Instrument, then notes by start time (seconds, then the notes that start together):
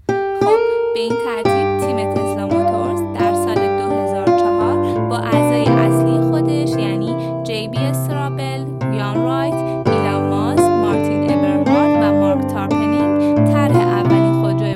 steel-string acoustic guitar
0.09 G4
0.41 A#4
1.10 A#4
1.45 G2 G4
1.82 D4
2.16 G4
2.50 G2 F4
2.85 D4
3.00 E4
3.20 F4
3.56 G2 G4
3.90 D4
4.27 F4
4.61 G2
4.95 A2
5.32 B2 D4
5.65 C3 E3 A#3 E4 G4
6.72 C3
7.07 E4
7.75 C3
8.11 G4
8.81 C3
9.15 E4
9.52 G4
9.85 G2 D3 B3 G4
10.57 F4
10.91 D3 D4
11.28 C#4
11.66 D4
11.94 G2
12.37 C4
12.71 D4
12.99 G2
13.36 A2
13.69 B2
13.74 F4
14.05 C3
14.10 E4